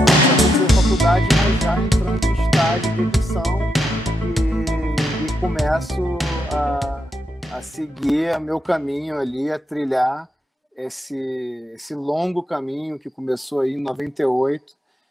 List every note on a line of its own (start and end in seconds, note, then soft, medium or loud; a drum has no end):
0.00 0.65 C3 medium
0.00 0.67 F#3 medium
0.00 0.67 A3 medium
0.00 0.67 D4 medium
0.00 0.67 F#4 medium
0.08 0.21 D2 medium
0.08 0.22 F#3 medium
0.08 snare loud
0.08 clap loud
0.08 closed hi-hat loud
0.08 cabasa soft
0.23 0.32 C4 loud
0.23 0.31 D4 medium
0.23 cabasa soft
0.39 0.52 D2 medium
0.39 0.48 F#3 medium
0.39 0.43 A4 medium
0.39 open hi-hat medium
0.39 cabasa medium
0.54 0.62 D4 loud
0.54 0.63 D4 medium
0.54 cabasa soft
0.69 0.95 A1 loud
0.69 0.74 A3 medium
0.69 kick loud
0.69 closed hi-hat loud
0.69 crash medium
0.85 0.92 A3 medium
1.00 1.26 A1 loud
1.00 1.08 E4 loud
1.00 closed hi-hat medium
1.15 1.27 E4 medium
1.30 1.56 A1 loud
1.30 snare loud
1.30 closed hi-hat medium
1.46 1.53 A3 medium
1.61 1.87 A1 medium
1.61 1.66 E4 medium
1.61 closed hi-hat medium
1.77 1.84 A3 loud
1.92 2.17 A1 medium
1.92 1.96 A3 medium
1.92 kick loud
1.92 closed hi-hat loud
2.07 2.15 A3 medium
2.22 2.35 A1 medium
2.22 2.30 E4 loud
2.22 closed hi-hat medium
2.38 2.51 A1 medium
2.38 2.49 E4 medium
2.53 2.79 A1 loud
2.53 snare loud
2.53 closed hi-hat loud
2.68 2.76 A3 medium
2.83 3.09 A1 medium
2.83 2.88 E4 medium
2.83 closed hi-hat medium
2.99 3.06 A3 loud
3.14 3.40 A1 loud
3.14 3.19 A3 medium
3.14 kick loud
3.14 closed hi-hat loud
3.30 3.37 A3 medium
3.45 3.70 A1 loud
3.45 3.52 E4 loud
3.45 closed hi-hat medium
3.60 3.72 E4 medium
3.75 4.01 A1 loud
3.75 snare loud
3.75 closed hi-hat medium
3.91 3.98 A3 medium
4.06 4.32 A1 medium
4.06 4.11 E4 medium
4.06 closed hi-hat medium
4.21 4.29 A3 loud
4.36 4.62 A1 medium
4.36 4.41 A3 medium
4.36 kick loud
4.36 closed hi-hat loud
4.52 4.60 A3 medium
4.67 4.80 A1 medium
4.67 4.75 E4 loud
4.67 closed hi-hat medium
4.83 4.95 A1 medium
4.83 4.94 E4 medium
4.98 5.24 A1 loud
4.98 snare loud
4.98 closed hi-hat loud
5.13 5.21 A3 medium
5.28 5.54 A1 medium
5.28 5.33 E4 medium
5.28 closed hi-hat medium
5.44 5.51 A3 medium
5.59 5.85 C2 loud
5.59 5.64 C4 medium
5.59 kick loud
5.59 closed hi-hat medium
5.74 5.82 C4 medium
5.90 6.16 C2 loud
5.90 5.97 G4 loud
5.90 closed hi-hat medium
6.05 6.16 G4 medium
6.20 6.46 C2 loud
6.20 snare loud
6.20 closed hi-hat medium
6.36 6.43 C4 medium
6.51 6.77 C2 medium
6.51 6.56 G4 medium
6.51 closed hi-hat medium
6.66 6.74 C4 loud
6.82 7.07 C2 medium
6.82 6.86 C4 medium
6.82 kick loud
6.82 closed hi-hat medium
6.97 7.05 C4 medium
7.12 7.25 C2 medium
7.12 7.20 G4 loud
7.12 closed hi-hat medium
7.28 7.40 C2 medium
7.28 7.39 G4 medium
7.43 7.69 C2 loud
7.43 snare loud
7.43 closed hi-hat medium
7.58 7.66 C4 medium
7.73 7.99 C2 medium
7.73 7.78 G4 medium
7.73 closed hi-hat medium
7.89 7.97 C4 medium
8.04 8.30 D2 medium
8.04 8.09 D4 medium
8.04 kick loud
8.04 closed hi-hat medium
8.20 8.27 D4 medium
8.35 8.60 D2 loud
8.35 8.42 A4 loud
8.35 closed hi-hat medium
8.50 8.62 A4 medium
8.65 8.91 D2 medium
8.65 snare loud
8.65 closed hi-hat medium
8.81 8.88 D4 medium
8.96 9.22 D2 loud
8.96 9.01 A4 medium
8.96 closed hi-hat medium
9.11 9.19 D4 loud
9.26 9.52 D2 medium
9.26 9.31 D4 medium
9.26 kick loud
9.26 closed hi-hat medium
9.42 9.49 D4 medium
9.57 9.70 D2 medium
9.57 9.62 F#4 medium
9.57 closed hi-hat medium
9.72 9.85 D2 medium
9.72 9.77 D5 medium
9.88 10.00 D2 medium
9.88 9.99 A4 medium
9.88 snare loud
9.88 closed hi-hat medium
10.03 10.11 A4 medium
10.18 10.44 D1 medium
10.18 10.26 A4 medium
10.18 closed hi-hat medium